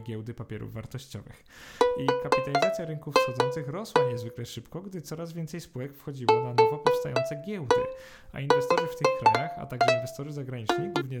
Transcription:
Already playing: A4
1.81 B4
2.08 B4
2.32 C5
2.55 F5
2.62 E5
3.16 C5
3.40 B4
3.96 B4
6.29 A4
6.58 A4
6.86 B4
7.16 E5
7.71 B4
7.83 C5
8.50 B4
8.70 C5
8.78 B4
9.04 C5
9.26 A5
9.35 F5
9.81 F5
9.88 E5
10.69 F4
10.96 F4

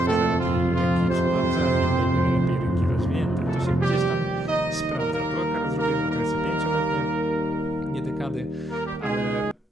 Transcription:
Already playing: F2
0.02 F2 A2
0.07 F2 A3 A4
0.17 F2
0.26 F2
0.33 F2
0.39 F2 F3 F4
0.48 F2
0.56 F2
0.64 F2
0.72 F2 F3 F4
0.80 F2
0.88 F2
0.96 F2
1.04 F2
1.09 F2 C3 C4 C5
1.19 F2
1.27 F2
1.34 F2
1.43 F2
1.51 F2
1.59 F2
1.67 F2
1.74 F2
1.82 F2
1.90 F2
1.98 F2
2.06 F2
2.13 F2
2.20 F2
2.28 F2
2.36 F2
2.44 F2
2.51 F2
2.59 F2
2.67 F2
2.74 F2
2.82 F2
2.90 F2
2.98 F2
3.06 F2
3.14 F2
3.22 F2
3.29 F2
3.37 F2
3.46 F2 A3 A4
3.53 F2
3.62 F2 F3 F4
3.70 F2
3.80 D#2 G3 D#4 G4
4.47 D#4 D#5
4.95 A#3 A#4
5.12 A#3 A#4
5.76 A#3 A#4
6.09 A#3 A#4
8.70 A#3 A#4
8.87 G3 G4
9.02 C#2 G#3 D#4 G#4

